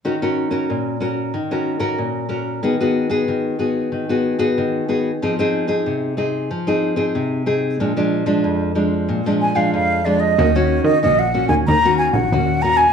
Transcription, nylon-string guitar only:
\new Staff \with { instrumentName = "Nylon-string guitar" } { \time 4/4 \key ees \minor \tempo 4 = 93 << { <des' ges' bes'>16 <des' ges' bes'>8 <des' ges' bes'>8. <des' ges' bes'>8 r16 <des' ges' bes'>8 <des' ges' bes'>8. <des' ges' bes'>8 | <ces' ges' aes'>16 <ces' ges' aes'>8 <ces' ges' aes'>8. <ces' ges' aes'>8. <ces' ges' aes'>8 <ces' ges' aes'>8. <ces' ges' aes'>16 r16 | <c' ees' aes'>16 <c' ees' aes'>8 <c' ees' aes'>8. <c' ees' aes'>8 r16 <c' ees' aes'>8 <c' ees' aes'>8. <c' ees' aes'>8 | <f aes d'>16 <f aes d'>8 <f aes d'>8. <f aes d'>8. <f aes d'>8 <f aes d'>8. <f aes d'>8 |
<bes des' ges'>16 <bes des' ges'>8. <bes des' ges'>16 r16 <bes des' ges'>8 r16 <bes des' ges'>8. <bes des' ges'>8 <bes des' ges'>16 r16 | } \\ { ees4 bes,4 ees4 bes,4 | ees4 ees4 ees4 ees4 | f4 c4 f4 c4 | bes,4 f,4 bes,4 f,4 |
ees4 bes,4 ees4 bes,4 | } >> }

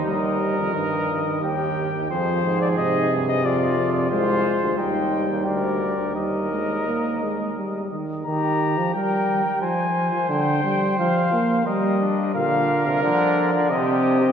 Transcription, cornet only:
\new Staff \with { instrumentName = "Cornet" } { \time 3/4 \key ees \major \tempo 4 = 88 ees''4 ees''4 g''4 | c''8. d''16 ees''8. ees''16 d''8. d''16 | c''4 g''4 d''4 | ees''2~ ees''8 r8 |
bes''4 g''4 aes''4 | g''4 f''4 ees''4 | f''4 d''4 ees''4 | }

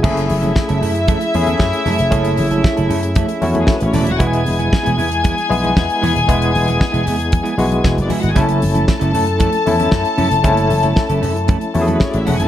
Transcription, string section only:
\new Staff \with { instrumentName = "String section" } { \time 4/4 \key fis \minor \tempo 4 = 115 <e' e''>1~ | <e' e''>2~ \tuplet 3/2 { <e' e''>4 r16 <gis gis'>16 <a a'>16 <b b'>16 <cis' cis''>16 <d' d''>16 <e' e''>16 <fis' fis''>16 } | <gis' gis''>1~ | <gis' gis''>2.~ \tuplet 3/2 { <gis' gis''>16 r16 <d' d''>16 <e' e''>16 <fis' fis''>16 <gis' gis''>16 } |
<a' a''>1~ | <a' a''>2~ \tuplet 3/2 { <a' a''>4 r16 <b b'>16 <cis' cis''>16 <d' d''>16 <e' e''>16 <fis' fis''>16 <gis' gis''>16 <a' a''>16 } | }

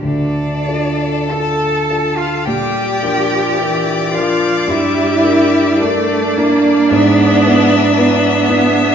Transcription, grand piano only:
\new Staff \with { instrumentName = "Grand piano" } { \time 4/4 \key d \minor \tempo 4 = 54 d,8 <d' f' a'>8 <d' f' a'>8 <d' f' a'>8 bes,8 <d' f' bes'>8 <d' f' bes'>8 <d' f' bes'>8 | g,8 <d' e' bes'>8 <d' e' bes'>8 <d' e' bes'>8 gis,8 <b e' b'>8 <b e' b'>8 <b e' b'>8 | }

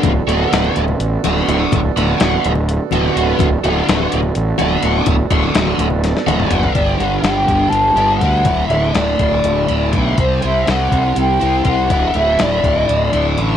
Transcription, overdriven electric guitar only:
\new Staff \with { instrumentName = "Overdriven electric guitar" } { \time 7/8 \key d \mixolydian \tempo 4 = 124 <d a b fis'>8 <d a b fis'>8 <d a b fis'>8 r4 <d a b fis'>8 <d a b fis'>8 | r8 <d a b fis'>8 <d a b fis'>8 r4 <d a b fis'>8 <d a b fis'>8 | r8 <d a b fis'>8 <d a b fis'>8 r4 <d a b fis'>8 <d a b fis'>8 | r8 <d a b fis'>8 <d a b fis'>8 r4 <d a b fis'>8 <d a b fis'>8 |
<g, d g b d' g'>8 <g b d' g'>8 <g, d g b d' g'>4. <g b d' g'>8 <g b d' g'>8 | <d, a, d a e'>8 <d a e'>8 <d, a, d a e'>4. <d a e'>8 <a, d a e'>8 | <c g c' e' g' c''>8 <c' e' g' c''>8 <c g c' e' g' c''>4. <c' e' g' c''>8 <c' e' g' c''>8 | <d, a, d a e'>8 <d a e'>8 <d, a, d a e'>4. <d a e'>8 <a, d a e'>8 | }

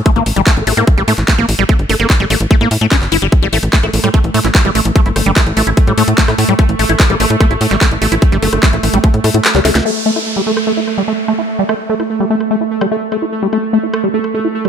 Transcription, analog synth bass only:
\new Staff \with { instrumentName = "Analog synth bass" } { \clef bass \time 4/4 \tempo 4 = 147 r16 a,,16 a,,16 a,,16 r16 a,,16 a,,16 a,16 r16 a,,16 a,16 a,,16 r16 a,,16 a,,16 a,,16 | r16 g,,16 g,,16 g,,16 r16 a,,16 a,,16 a,,16 r16 a,16 a,16 a,16 r16 g,,16 g,,16 g,,16 | r16 a,,16 a,,16 a,,16 r16 a,,16 a,,16 a,16 r16 a,,16 a,16 a,,16 r16 a,,16 a,,16 a,,16 | r16 g,,16 g,,16 g,,16 r16 a,,16 a,,16 a,,16 r16 a,16 a,16 a,16 r16 a,16 a,16 a,16 |
r16 a,,16 a,,16 a,,16 r16 a,,16 a,,16 a,16 r16 a,,16 a,16 a,,16 r16 a,,16 a,,16 a,,16 | r16 g,,16 g,,16 g,,16 r16 a,,16 a,,16 a,,16 r16 a,16 a,16 a,16 r16 cis,16 cis,16 cis,16 | r1 | r1 |
r1 | }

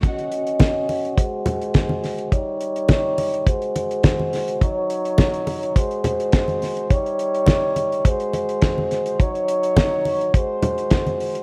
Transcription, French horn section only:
\new Staff \with { instrumentName = "French horn section" } { \time 4/4 \key ees \dorian \tempo 4 = 105 << { <des' ees''>2 <aes c''>2 | <g des''>2 <aes c''>2 | <ges des''>2 <aes c''>2 | <g des''>2 <aes c''>2 |
<ges des''>2 <aes c''>2 | } \\ { ges'1 | ees'2 ges'2 | ees'2 ges'2 | ees'2 ges'2 |
ees'2 ges'2 | } >> }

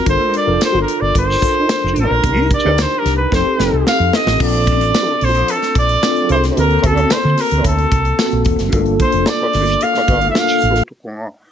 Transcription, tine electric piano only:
\new Staff \with { instrumentName = "Tine electric piano" } { \time 4/4 \key bes \major \tempo 4 = 111 <d' f' a' bes'>8 r16 <d' f' a' bes'>4~ <d' f' a' bes'>16 r8 <d' f' a' bes' c''>4~ <d' f' a' bes' c''>16 r16 | <d' ees' g' bes'>8 r16 <d' ees' g' bes'>4~ <d' ees' g' bes'>16 <c' ees' g' a'>8 <c' ees' g' a'>4~ <c' ees' g' a'>16 r16 | <c' d' f' a'>4. r4. <c' d' f' aes' a'>8. r16 | <bes c' fis' a'>4. r4. <bes c' fis' a'>8. r16 |
<bes d' f' a'>4. r4. <bes d' f' a'>8. r16 | }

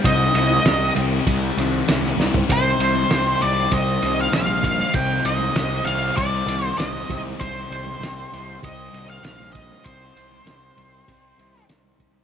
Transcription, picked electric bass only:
\new Staff \with { instrumentName = "Picked electric bass" } { \clef bass \time 4/4 \key c \minor \tempo 4 = 98 c,8 c,8 c,8 c,8 c,8 c,8 c,8 c,8 | c,8 c,8 c,8 c,8 c,8 c,8 bes,,4 | c,8 c,8 c,8 c,8 c,8 c,8 c,8 c,8 | c,8 c,8 c,8 c,8 c,8 c,8 bes,,4 |
c,8 c,8 c,8 c,8 c,8 c,8 c,8 c,8 | }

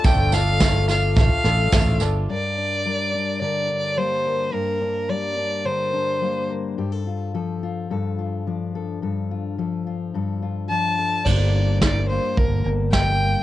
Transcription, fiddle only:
\new Staff \with { instrumentName = "Fiddle" } { \time 4/4 \key g \minor \tempo 4 = 107 g''8 f''4 f''8 f''4. r8 | d''2 d''4 c''4 | bes'4 d''4 c''4. r8 | r1 |
r2. a''4 | d''4 d''8 c''8 bes'8 r8 g''4 | }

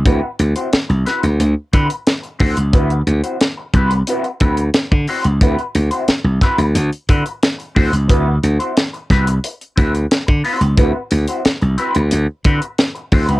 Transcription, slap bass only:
\new Staff \with { instrumentName = "Slap bass" } { \clef bass \time 4/4 \key d \mixolydian \tempo 4 = 90 d,16 r16 d,16 r8 c,16 r16 d,16 d,16 r16 d16 r8. d,16 cis,16 | d,8 d,16 r8. c,8 r8 d,8 r16 d16 r16 cis,16 | d,16 r16 d,16 r8 c,16 r16 d,16 d,16 r16 d16 r8. d,16 cis,16 | d,8 d,16 r8. c,8 r8 d,8 r16 d16 r16 cis,16 |
d,16 r16 d,16 r8 c,16 r16 d,16 d,16 r16 d16 r8. d,16 cis,16 | }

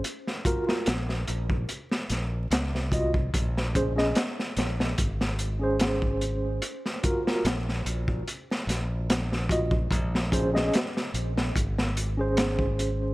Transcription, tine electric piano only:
\new Staff \with { instrumentName = "Tine electric piano" } { \time 4/4 \key bes \minor \tempo 4 = 73 r8 <f' ges' bes'>16 <f' ges' bes'>16 r2 r8 <f' ges' ees''>16 r16 | r8 <des' aes' c''>16 <des' aes' ees''>16 r4. r16 <des' aes' c''>4~ <des' aes' c''>16 | r8 <f' ges' bes'>16 <f' ges' bes'>16 r2 r8 <f' ges' ees''>16 r16 | r8 <des' aes' c''>16 <des' aes' ees''>16 r4. r16 <des' aes' c''>4~ <des' aes' c''>16 | }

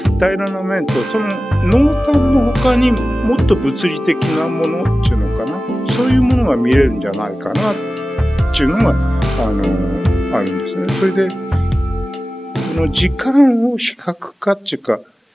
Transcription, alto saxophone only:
\new Staff \with { instrumentName = "Alto saxophone" } { \time 4/4 \key f \major \tempo 4 = 72 r4 c''4 d''4 c''4 | a'8 g'4. a'4. r8 | r4 a'4 f'4 g'8 a'8~ | a'4. r2 r8 | }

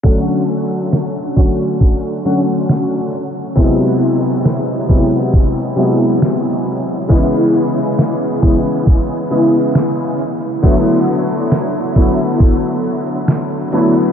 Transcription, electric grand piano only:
\new Staff \with { instrumentName = "Electric grand piano" } { \clef bass \time 4/4 \key d \lydian \tempo 4 = 68 <d fis a cis' fis'>4. <d fis a cis' fis'>4 <d fis a cis' fis'>4 r8 | <bis, fis gis b e'>4. <bis, fis gis b e'>4 <bis, fis gis b e'>4. | <cis e gis b e'>4. <cis e gis b e'>4 <cis e gis b e'>4 r8 | <d fis a b e'>4. <d fis a b e'>4 r4 <d fis a b e'>8 | }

